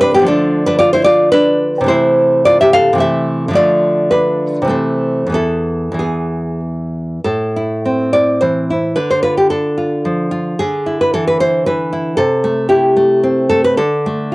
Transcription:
nylon-string guitar
Already playing: C3 E3 A3
0.01 D4 B4
0.14 B3 G4
0.19 D3 F3
0.25 A3 D4 A4
0.66 D4 B4
0.79 F4 D5
0.93 E4 C5
1.04 F4 D5
1.32 D4 B4
1.81 C3 E3
1.86 A3 E4 C5
2.45 F4 D5
2.61 G4 E5
2.73 A4 F5
2.93 C3 E3
2.98 A3 A4 E5
3.48 D3 F3
3.54 A3 F4 D5
4.11 D4 B4
4.62 C3 E3
4.67 A3 C4 A4
5.27 E2 E3
5.32 B3 E4 A4
5.92 E2 E3
5.99 B3 G#4
7.24 A2 A4
7.56 E4
7.85 C4
8.13 E4 D5
8.41 E3 C5
8.70 E4
8.96 D3 B4
9.11 C5
9.23 F4 B4
9.37 G4
9.50 D4 A4
9.78 F4
10.05 F3
10.31 F4
10.59 D3 G#4
10.86 E4
11.01 B4
11.14 E3 A4
11.27 B4
11.40 E4 C5
11.66 E3 B4
11.93 E4
12.17 C3 A4
12.44 A3
12.69 E4 G4
12.97 A3
13.24 C4
13.49 A3 A4
13.64 B4
13.77 D3 A4
14.06 A3

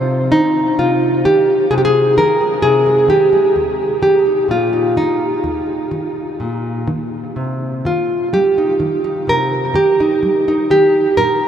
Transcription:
nylon-string guitar
Already playing: C3 C5
0.31 D#3 D#4
0.79 C3 F4
1.25 D#3 G4
1.71 C3 G#4
1.78 G4
1.85 G#4
2.17 D#3 A#4
2.41 G#3
2.62 C3 G#4
2.86 G#3
3.08 D#3 G4
3.33 G#3
3.56 D#2
4.02 D#3 G4
4.26 D#4
4.48 A#2 F4
4.73 D#4
4.96 D#3 D#4
5.44 D#2
5.91 D#3
6.40 A#2
6.88 D#3
7.36 C3
7.85 D#3 F4
8.33 G3 G4
8.58 D#4
8.80 D#3
9.04 D#4
9.27 C3 A#4
9.74 D#3 G4
10.00 D#4
10.23 G3
10.48 D#4
10.70 D#3 G4
11.17 A#2 A#4

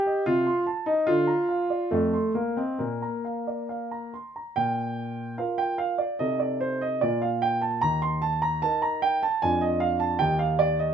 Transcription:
grand piano
Already playing: G4
0.06 D#5
0.26 C3 F4
0.47 C6
0.66 A5
0.86 D#4 D#5
1.07 D3 F4
1.27 A#5
1.49 F5
1.70 D5
1.91 F2 A3
2.13 C6
2.34 A#3 F5
2.57 C4 D#5
2.79 A#2 A#3
3.02 A#5
3.25 F5
3.47 D5
3.69 F5
3.91 A#5
4.14 C6
4.36 A#5
4.56 A#2 G5
5.38 F4 A#4 F5
5.58 G5
5.78 F5
5.98 D5
6.19 C3 D#4 A4 D#5
6.40 D5
6.61 C5
6.81 D#5
7.01 A#2 F4 A#4 D5
7.22 F5
7.42 G5
7.61 A5
7.81 D#2 A#5
8.02 C6
8.22 A5
8.42 A#5
8.62 D#4 A#4 A5
8.82 A#5
9.02 G5
9.23 A5
9.42 F2 D4 F4 G#5
9.61 D#5
9.80 F5
10.00 A5
10.19 D#2 D#4 G4 G5
10.39 F5
10.59 D5
10.79 D#5

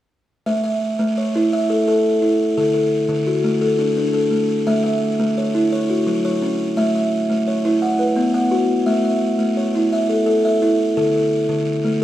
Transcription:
kalimba
0.46 A3 E5
0.64 E5
0.99 A3
1.18 C#5
1.35 E4
1.53 E5
1.70 A4
1.88 A4
2.22 E4
2.57 D3 A4
2.74 A4
3.09 D3
3.27 F#4
3.44 A3
3.61 A4
3.79 D4
3.97 D4
4.13 A4
4.31 A3
4.67 A3 E5
4.84 E5
5.19 A3
5.38 C#5
5.55 E4
5.73 C#5
5.90 F#4
6.07 F#3
6.25 C#5
6.42 C#4
6.77 A3 E5
6.95 E5
7.30 A3
7.48 C#5
7.65 E4
7.82 F#5
7.99 B4
8.16 B3
8.34 F#5
8.51 F#4
8.86 A3 E5
9.04 E5
9.39 A3
9.57 C#5
9.75 E4
9.93 E5
10.09 A4
10.26 A4
10.45 E5
10.62 E4
10.97 D3 A4
11.15 A4
11.49 D3
11.85 A3

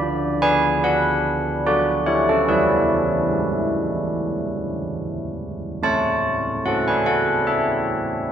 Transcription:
church bells
Already playing: D3 D5 B5
0.02 D4
0.42 B4 G#5
0.84 B4 F#5
1.67 F#4 D5
2.06 E4 C#5
2.29 C#4 A4
2.49 E3 E4 B4
3.31 G#3
5.83 A3 C#5 A5
6.66 C#4 A4 F#5
6.88 B4 G#5
7.06 A4 F#5
7.47 A4 E5

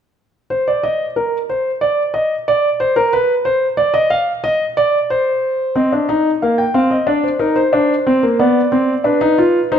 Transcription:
grand piano
0.50 C5
0.68 D5
0.83 D#5
1.16 A#4
1.49 C5
1.81 D5
2.14 D#5
2.48 D5
2.80 C5
2.96 A#4
3.13 B4
3.45 C5
3.77 D5
3.94 D#5
4.10 F5
4.44 D#5
4.77 D5
5.10 C5
5.76 C4 D#5
5.92 D4
6.09 D#4
6.42 A#3 F5
6.58 G5
6.74 C4 F5
6.91 D#5
7.07 D4 D5
7.24 C5
7.39 D#4 A#4
7.56 C5
7.73 D4
8.07 C4
8.23 A#3
8.39 B3 D5
8.72 C4
9.04 D4 B4
9.21 D#4
9.38 F4
9.72 D#4 C5

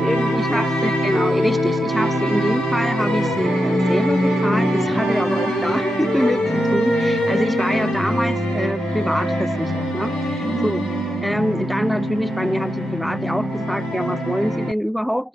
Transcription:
cello
Already playing: C3 E3 E4
0.00 G4
0.38 G4
1.11 A4
1.85 C3 E3 E4 G4
2.22 E3 E4
2.58 C3 E3
2.63 E4
2.97 E3 E4 B4
3.35 C3 F#3 D4 A4
3.75 F#3 D4
4.13 C3 F#3 D4
4.52 F#3 D4 F#4
4.89 B2 G3 D4 G4
5.28 G3 D4
5.66 B2 G3 D4
6.04 G3 D4 A4
6.43 A#2 E3 C4 A#4
6.81 E3 C4
7.19 A#2 E3 C4
7.57 E3 C4 G4
7.96 G#2 F3 C4 F4
8.35 F3 C4
8.75 G#2 F3 C4 E4
9.16 F3 C4
9.56 G2 E3 C4 D4
9.97 E3 C4
10.40 G2 F3 B3
10.82 F3 B3
11.27 C3 E3 G3 C4
11.72 E3 G3
12.18 C3 E3 A3
12.63 E3 G3
13.06 C3 E3 G3
13.49 E3 A3 E4
13.93 C3 E3 B3
14.37 E3 C4 F4

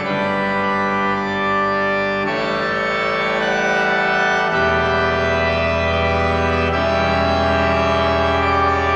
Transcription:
pipe organ
0.04 G1 G2 G3 D4 B4
1.15 D5
2.26 A1 A2 G3 A3 A4 C#5
3.41 F#5
4.51 E1 E2 G3 B3 G4 E5
6.73 E1 E2 G3 C#4 G4 E5
8.42 D5

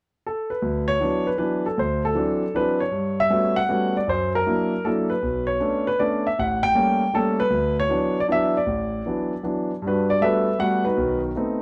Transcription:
grand piano
0.27 A4
0.50 B4
0.62 D2
0.88 C#5
1.00 E3 F#3 B3 D4
1.27 B4
1.38 E3 F#3 B3 D4 B4
1.66 A4
1.77 D2 C5
2.05 A4
2.15 E3 F#3 C4 D4
2.54 E3 F#3 C4 D4 B4
2.80 C#5
2.91 G2
3.20 E5
3.30 G3 A3 B3 C#4 F#4
3.56 F#5
3.69 G3 A3 B3 C#4 F#4
3.97 D5
4.07 F#2 C5
4.35 A#4
4.46 F#3 A#3 D4 E4
4.84 F#3 A#3 D4 E4 A4
5.10 B4
5.22 B1
5.47 C#5
5.60 A3 B3 C#4 D4
5.87 B4
5.99 A3 B3 C#4 D4 D5
6.27 E5
6.39 A1 F#5
6.63 G5
6.75 G3 A3 A#3 C#4
7.13 G3 A3 A#3 C#4 A4
7.40 B4
7.50 D2
7.80 C#5
7.89 E3 F#3 B3 D4
8.20 D5
8.28 E3 F#3 B3 D4 E5
8.57 D5
8.66 A1
9.06 E3 F#3 B3 D4
9.43 E3 F#3 B3 D4
9.82 G2
9.86 D4 F#4 B4
10.10 D5
10.21 G3 A3 B3 F#4 A4 B4 E5
10.58 G3 A3 B3 F#4 F#5
10.85 D#4 F#4 B4
10.97 B1 D#3
11.36 A3 B3 C4 D#4

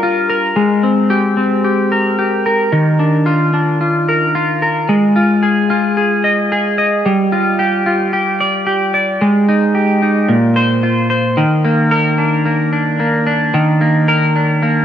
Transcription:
clean electric guitar
Already playing: G3 D4 A#4
0.03 F4
0.30 A#4
0.56 G#3
0.84 C4
1.10 G4
1.37 C4
1.65 G4
1.92 A#4
2.19 G4
2.46 A#4
2.72 D#3
2.99 D4
3.26 F4
3.54 D4
3.81 F4
4.08 A#4
4.35 F4
4.62 A#4
4.89 G#3
5.16 F4
5.42 G#4
5.70 F4
5.97 G#4
6.24 D#5
6.52 G#4
6.78 D#5
7.06 G3
7.32 F4
7.59 G4
7.86 F4
8.13 G4
8.40 D5
8.67 G4
8.94 D5
9.21 G#3
9.48 D#4
9.75 G4
10.02 D#4
10.29 A#2
10.56 C5
10.83 F4
11.10 C5
11.37 D#3
11.65 A#3
11.91 A#4
12.18 D4
12.45 A#3
12.72 D4
13.00 A#3
13.27 D4
13.54 D#3
13.81 A#3
14.08 A#4
14.36 D4
14.63 A#3

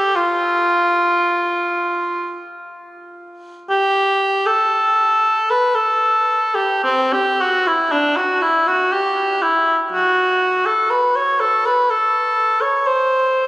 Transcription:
cor anglais
Already playing: G4
0.15 F4
3.70 G4
4.46 A4
5.50 B4
5.75 A4
6.55 G4
6.83 C4
7.13 G4
7.41 F#4
7.67 E4
7.92 D4
8.16 F#4
8.42 E4
8.67 F#4
8.92 G4
9.42 E4
9.92 F#4
10.66 A4
10.90 B4
11.16 C#5
11.40 A4
11.66 B4
11.90 A4
12.61 C#5
12.86 C5

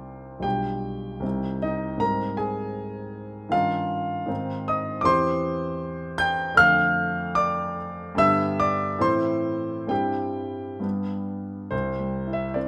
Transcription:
grand piano
Already playing: C2 G3 C4 D#4 C5 D5 C6 D6
0.40 B1 G3 D4 F4 G4 G5
1.20 C2 G3 C4 D#4
1.62 D#4 D#5
1.98 G#2 G3 C4 D#4 A#4 A#5
2.37 G#4 G#5
3.49 G2 D#3 C#4 D#4 F4 F5
4.26 G#2 D#3 C4 D#4
4.68 D#5 D#6
5.01 E2 E3 C4 D6
5.05 G4 C5 C6
6.18 G5 G6
6.55 F2 D3 A3 A4 F5 F6
7.35 D5 D6
8.15 G2 D3 B3 G4 E5 E6
8.60 D5 D6
8.99 A2 E3 C4 E4 C5 C6
9.87 G2 G3 C4 E4 G4 G5
10.79 G2 G3 B3 D4
11.71 C2 C5
12.00 G3
12.27 E4
12.33 E5
12.54 C4 D5

